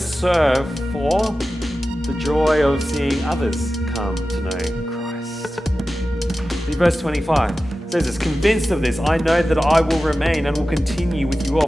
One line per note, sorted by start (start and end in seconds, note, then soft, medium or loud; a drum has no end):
0.00 0.54 C#2 loud
0.00 5.65 A#2 medium
0.00 5.65 A#3 medium
0.00 4.81 A#4 medium
0.13 closed hi-hat medium
0.34 closed hi-hat medium
0.55 0.96 A#1 loud
0.55 closed hi-hat medium
0.77 closed hi-hat medium
0.98 2.24 A#1 loud
1.11 closed hi-hat medium
1.19 closed hi-hat soft
1.23 closed hi-hat medium
1.26 closed hi-hat medium
1.40 snare loud
1.40 closed hi-hat medium
1.62 snare medium
1.62 closed hi-hat medium
1.83 closed hi-hat medium
2.04 closed hi-hat medium
2.25 2.67 A#1 loud
2.25 closed hi-hat medium
2.47 snare medium
2.47 closed hi-hat soft
2.68 3.94 C#2 loud
2.81 closed hi-hat medium
2.89 closed hi-hat soft
2.94 closed hi-hat medium
2.96 closed hi-hat medium
3.10 snare loud
3.10 closed hi-hat medium
3.32 closed hi-hat medium
3.53 closed hi-hat medium
3.74 closed hi-hat medium
3.96 4.37 A#1 loud
3.96 closed hi-hat medium
4.17 closed hi-hat soft
4.30 closed hi-hat soft
4.38 4.81 C#2 loud
4.51 closed hi-hat medium
4.60 closed hi-hat soft
4.64 closed hi-hat medium
4.67 closed hi-hat medium
5.45 cross-stick medium
5.58 cross-stick medium
5.66 6.07 A#1 loud
5.66 11.64 A#2 medium
5.66 9.09 A#3 medium
5.66 kick loud
5.66 closed hi-hat medium
5.79 high conga loud
5.79 low conga medium
5.87 snare medium
5.87 closed hi-hat medium
6.08 6.71 A#1 loud
6.22 closed hi-hat medium
6.30 closed hi-hat medium
6.30 high conga medium
6.30 low conga loud
6.34 closed hi-hat medium
6.37 closed hi-hat medium
6.51 snare loud
6.51 clap medium
6.51 closed hi-hat medium
6.72 7.56 A#1 loud
6.72 closed hi-hat medium
6.85 kick loud
6.85 high conga loud
6.94 closed hi-hat medium
7.15 closed hi-hat medium
7.36 kick loud
7.36 closed hi-hat medium
7.49 high conga loud
7.49 low conga loud
7.57 kick medium
7.57 closed hi-hat medium
7.71 low conga medium
7.92 closed hi-hat medium
8.00 9.05 A#1 loud
8.00 closed hi-hat soft
8.00 high conga medium
8.00 low conga loud
8.04 closed hi-hat medium
8.07 closed hi-hat medium
8.21 snare loud
8.21 clap loud
8.21 closed hi-hat medium
8.43 snare medium
8.43 closed hi-hat medium
8.56 high conga medium
8.64 closed hi-hat medium
8.85 closed hi-hat medium
9.06 9.48 A#1 loud
9.06 11.64 D#3 medium
9.06 kick loud
9.06 closed hi-hat medium
9.19 high conga loud
9.19 low conga medium
9.28 snare medium
9.28 closed hi-hat medium
9.49 10.11 A#1 loud
9.62 closed hi-hat medium
9.70 closed hi-hat soft
9.70 high conga medium
9.70 low conga loud
9.75 closed hi-hat medium
9.77 closed hi-hat medium
9.92 snare loud
9.92 clap medium
9.92 closed hi-hat medium
10.13 10.97 A#1 loud
10.13 closed hi-hat medium
10.26 kick loud
10.26 high conga loud
10.34 closed hi-hat medium
10.55 closed hi-hat medium
10.77 kick loud
10.77 closed hi-hat medium
10.89 high conga loud
10.89 low conga loud
10.98 11.64 A#1 loud
10.98 kick medium
10.98 closed hi-hat medium
11.11 low conga medium
11.32 closed hi-hat medium
11.40 closed hi-hat soft
11.40 high conga medium
11.40 low conga medium
11.45 closed hi-hat medium
11.48 closed hi-hat medium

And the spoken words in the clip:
serve for the joy of seeing others come to know See, verse 25 says this Convinced of this, I know that I will remain and will continue with you all